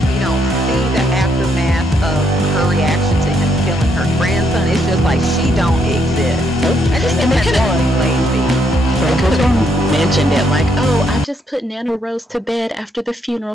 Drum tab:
CC |x-x-x-x-x-x-x-x-|x-x-x-x-x-x-x-x-|x-x-x-x-x-x-x-x-|x-x-x-x-x-x-x-x-|
SD |--------o-------|--------o----o--|--------o----o--|--------o----o--|
BD |o---------o---o-|o---------o-----|o---------o---o-|o---------o---o-|

CC |x-x-x-x-x-x-x-x-|x-x-x-x-x-x-x-x-|
SD |--------o-------|--------o-------|
BD |o---------o---o-|o---------o-----|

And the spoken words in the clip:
We don't see the aftermath of her reaction to him killing her grandson. It's just like she don't exist. I told you she I just think that's really lazy. mentioned it like, oh, I just put Nana Rose to bed after the funeral.